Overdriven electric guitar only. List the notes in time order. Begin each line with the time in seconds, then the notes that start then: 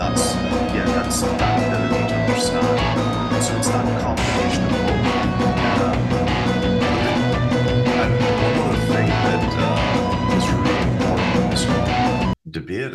1.39 A2 E3 A3
2.78 A2 E3 A3
4.18 B1 F#2 B2
4.35 B1 F#2
4.52 B1 F#2
4.69 B1 F#2
4.87 B1 F#2
5.04 B1 F#2 B2
5.23 B1 F#2
5.41 B1 F#2
5.57 B1 F#2 B2
5.75 B1 F#2
5.93 B1 F#2
6.10 B1 F#2
6.27 B1 F#2 B2
6.45 B1 F#2
6.63 B1 F#2
6.81 E2 B2 E3
6.99 E2 B2 E3
7.16 E2 B2
7.34 E2 B2
7.52 E2 B2
7.68 E2 B2
7.85 E2 B2 E3
8.02 E2 B2
8.20 A2 E3 A3
8.38 A2 E3 A3
8.56 A2 E3
8.74 A2 E3
8.93 A2 E3
9.09 A2 E3 A3
9.27 A2 E3
9.43 A2 E3
9.60 A2 E3
9.77 B1 F#2 B2
9.95 B1 F#2
10.12 B1 F#2
10.31 B1 F#2
10.48 B1 F#2
10.65 B1 F#2 B2
10.82 B1 F#2
11.01 B1 F#2
11.17 B1 F#2 B2
11.35 B1 F#2
11.52 B1 F#2
11.70 B1 F#2
11.88 B1 F#2 B2
12.05 B1 F#2
12.22 B1 F#2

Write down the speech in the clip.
that's, yeah, that's that ability to understand. And so it's that combination of both. Um, but the, and one other thing that, uh, is really important in this whole debate